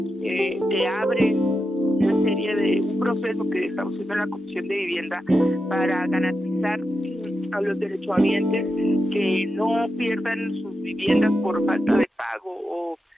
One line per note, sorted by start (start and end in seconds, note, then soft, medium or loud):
0.00 1.15 G3 medium
0.00 1.16 C4 medium
0.00 1.16 E4 medium
0.00 1.17 F4 medium
0.00 0.36 A4 medium
0.39 0.60 G4 medium
0.61 0.79 A4 medium
0.80 1.01 B4 medium
1.03 1.41 C5 medium
1.20 1.99 G3 medium
1.20 2.03 C4 medium
1.20 2.02 D4 medium
1.20 2.03 E4 medium
1.20 2.03 A4 medium
2.00 5.26 G3 medium
2.00 5.27 B3 medium
2.00 5.27 D4 medium
2.05 5.28 E4 medium
2.05 2.11 G4 medium
2.12 5.32 A4 medium
5.29 8.14 F#3 medium
5.29 8.14 C4 medium
5.29 8.15 D4 medium
5.29 8.15 E4 medium
5.34 5.40 A4 medium
5.40 8.19 B4 medium
8.17 11.02 G3 medium
8.17 11.02 B3 medium
8.17 11.03 D4 medium
8.17 11.04 E4 medium
8.22 8.28 G4 medium
8.29 11.07 A4 medium
11.07 11.14 F#3 medium
11.07 11.87 C4 medium
11.07 11.89 D4 medium
11.07 11.90 E4 medium
11.07 11.90 B4 medium
11.14 11.92 G#3 medium
11.88 12.04 A3 medium
11.88 12.04 C4 medium
11.88 12.04 D4 medium
11.88 12.04 G4 medium
11.92 11.98 A4 medium
11.98 12.04 B4 medium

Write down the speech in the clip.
eh, que abre una serie de un proceso que estamos haciendo en la Comisión de Vivienda para garantizar a los derechohabientes que no pierdan sus viviendas por falta de pago o